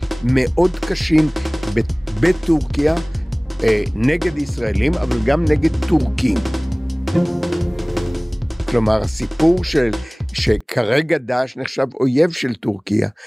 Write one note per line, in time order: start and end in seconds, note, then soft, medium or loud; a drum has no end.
0.02 0.45 E1 medium
0.02 snare soft
0.11 snare loud
0.11 closed hi-hat medium
0.29 kick loud
0.29 closed hi-hat medium
0.47 1.38 E1 medium
0.47 kick loud
0.47 closed hi-hat medium
0.65 snare soft
0.65 closed hi-hat medium
0.74 snare soft
0.83 snare loud
0.83 closed hi-hat medium
0.92 closed hi-hat soft
1.00 kick loud
1.00 closed hi-hat medium
1.18 snare loud
1.18 closed hi-hat medium
1.27 snare soft
1.36 1.55 C#2 medium
1.36 snare loud
1.36 closed hi-hat medium
1.45 snare loud
1.45 closed hi-hat medium
1.54 1.88 F#1 loud
1.54 snare loud
1.54 closed hi-hat medium
1.63 snare medium
1.63 closed hi-hat medium
1.67 snare medium
1.67 closed hi-hat medium
1.72 closed hi-hat medium
1.81 kick loud
1.89 2.60 E1 loud
1.89 kick loud
1.89 closed hi-hat medium
2.07 snare medium
2.07 closed hi-hat medium
2.17 snare soft
2.25 snare loud
2.25 closed hi-hat medium
2.34 snare soft
2.43 snare soft
2.43 open hi-hat medium
2.61 2.87 E1 medium
2.61 closed hi-hat medium
2.70 kick loud
2.79 snare soft
2.79 closed hi-hat medium
2.88 4.23 F#1 medium
2.88 snare soft
2.97 snare loud
2.97 closed hi-hat medium
3.15 kick loud
3.15 closed hi-hat medium
3.32 kick loud
3.32 closed hi-hat medium
3.50 snare soft
3.50 closed hi-hat medium
3.60 snare soft
3.68 snare loud
3.68 closed hi-hat medium
3.77 closed hi-hat soft
3.86 kick loud
3.86 closed hi-hat medium
4.04 closed hi-hat medium
4.22 4.30 A#1 medium
4.22 snare loud
4.22 closed hi-hat medium
4.40 closed hi-hat medium
4.49 kick loud
4.57 closed hi-hat medium
4.67 kick medium
4.75 5.45 A#1 loud
4.75 kick loud
4.75 closed hi-hat medium
4.93 snare medium
4.93 closed hi-hat medium
5.03 snare soft
5.11 snare loud
5.11 closed hi-hat medium
5.20 snare soft
5.47 5.72 A#1 medium
5.47 closed hi-hat medium
5.56 kick loud
5.65 snare soft
5.65 closed hi-hat medium
5.74 7.09 C2 medium
5.74 snare soft
5.82 snare loud
5.82 closed hi-hat medium
6.00 kick loud
6.00 closed hi-hat medium
6.18 kick loud
6.18 closed hi-hat medium
6.36 snare loud
6.36 closed hi-hat medium
6.45 snare loud
6.45 closed hi-hat medium
6.54 snare loud
6.54 closed hi-hat medium
6.63 closed hi-hat soft
6.72 kick loud
6.72 closed hi-hat medium
6.90 closed hi-hat medium
7.07 7.16 G2 medium
7.07 snare loud
7.07 closed hi-hat medium
7.17 snare soft
7.25 snare soft
7.25 open hi-hat medium
7.43 snare loud
7.43 closed hi-hat medium
7.52 snare loud
7.52 closed hi-hat medium
7.61 8.31 D1 loud
7.61 kick loud
7.61 closed hi-hat medium
7.79 snare medium
7.79 closed hi-hat medium
7.88 snare soft
7.97 snare loud
7.97 closed hi-hat medium
8.06 snare soft
8.15 snare soft
8.15 open hi-hat medium
8.32 8.58 D1 medium
8.32 closed hi-hat medium
8.42 kick loud
8.50 snare soft
8.50 closed hi-hat medium
8.60 9.95 E1 medium
8.60 snare soft
8.68 snare loud
8.68 closed hi-hat medium
8.86 kick loud
8.86 closed hi-hat medium
9.04 kick loud
9.04 closed hi-hat medium
9.22 snare soft
9.22 closed hi-hat medium
9.31 snare soft
9.40 snare loud
9.40 closed hi-hat medium
9.49 closed hi-hat soft
9.57 kick loud
9.57 closed hi-hat medium
9.75 closed hi-hat medium
9.93 10.02 B1 medium
9.93 snare loud
9.93 closed hi-hat medium
10.11 closed hi-hat medium
10.20 kick loud
10.29 closed hi-hat medium
10.38 kick medium
10.47 10.61 D1 loud
10.47 kick loud
10.47 closed hi-hat medium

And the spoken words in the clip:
מאוד קשים בטורקיה uh, נגד ישראלים אבל גם נגד טורקים. כלומר הסיפור של שכרגע דאעש נחשב אויב של טורקיה